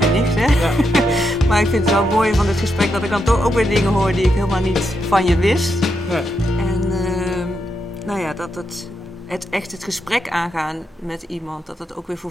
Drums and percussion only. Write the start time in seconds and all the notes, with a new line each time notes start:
0.02 snare, hi-hat pedal
0.25 snare
0.37 snare
0.48 kick, snare
0.60 snare
0.72 snare
0.83 snare
0.95 snare, hi-hat pedal
1.18 snare
1.41 kick, snare
1.64 snare
1.88 snare, hi-hat pedal
2.11 snare
2.23 snare
2.34 kick, snare, crash
2.58 snare
2.80 snare, hi-hat pedal
3.04 snare
3.16 snare
3.27 kick, snare
3.51 snare
3.64 snare
3.76 snare, hi-hat pedal
4.00 snare
4.13 snare
4.25 kick, snare
4.50 snare
4.63 snare
4.76 snare, hi-hat pedal
5.02 snare
5.15 snare
5.28 kick, snare
5.55 snare
5.69 snare
5.82 snare, hi-hat pedal
6.10 snare
6.25 snare